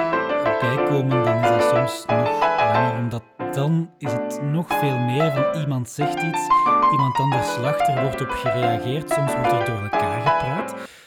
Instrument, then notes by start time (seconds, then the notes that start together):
grand piano
Already playing: E4 E5
0.12 A2 G3 C4 G4 A4 C5
0.29 D4 D5
0.46 E4 A4 C5 E5
0.62 C4 G4 A4 C5
0.76 D3 F3 C4 D4 F4 A4 D5
1.11 D4 F4 A4 D5
1.27 E4 E5
1.42 B2 A3 D4 F4 B4 D5 F5
1.59 D4 A4 B4 D5
1.76 E4 E5
2.08 E3 G#3 D4 G#4 D5 E5 G#5
2.26 A4 A5
2.41 B4 E5 G#5 B5
2.58 G#4 D5 E5 G#5
2.74 A2 G3 C4 A4 C5 E5 A5
3.39 D3 F3 C4
4.04 B2 A3 D4
4.70 E3 G#3 D4 G#5
5.20 E5
5.36 A2 G3 C4 D5
6.00 D3 F3 C4 F5
6.17 G5
6.34 A5
6.50 C6
6.66 B2 A3 D4 D6
6.82 C6
6.99 B5
7.15 A#5
7.31 E3 G#3 D4 G#5
7.48 B4
7.64 D5
7.80 F5
7.96 A2 G3 C4 E5
8.13 G4
8.29 B4
8.46 E5
8.62 D3 F3 C4 F5
9.11 E4 E5
9.26 B2 A3 D4
9.44 F4 B4 D5 F5
9.61 G4 G5
9.93 E3 G#3 D4 G#4 D5 E5 G#5
10.26 B4 E5 G#5 B5
10.58 A2 G3 C4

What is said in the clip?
eh, bijkomen, dan is dat soms nog langer, omdat dan is het nog veel meer van iemand zegt iets, iemand anders lacht, er wordt op gereageerd, soms wordt er door elkaar gepraat.